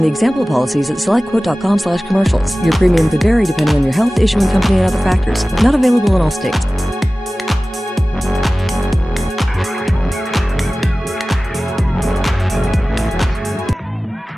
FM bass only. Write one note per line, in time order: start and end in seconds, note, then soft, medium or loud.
2.26 2.48 F#1 loud
2.74 3.09 F#1 loud
4.30 4.39 F#1 loud
4.40 4.62 F#1 loud
4.64 4.86 F#2 loud
4.88 5.10 F#1 medium
5.12 5.23 F#1 loud
5.25 5.47 A1 loud
5.49 5.71 E1 loud
6.07 6.29 F#1 loud
6.55 6.90 F#1 loud
8.11 8.20 F#1 loud
8.21 8.43 F#1 loud
8.45 8.67 F#2 loud
8.69 8.91 F#1 medium
8.93 9.28 E1 loud
9.54 9.62 F#2 loud
9.88 10.10 F#1 loud
10.36 10.71 F#1 loud
11.92 12.01 F#1 medium
12.02 12.24 F#1 loud
12.26 12.48 F#2 loud
12.50 12.72 F#1 medium
12.74 12.85 F#1 loud
12.87 13.09 A1 loud
13.11 13.33 E1 medium
13.69 13.73 F#1 loud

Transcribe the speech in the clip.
the example policies at selectquote.com slash commercials. Your premium could vary depending on your health, issuing company, and other factors. Not available in all states.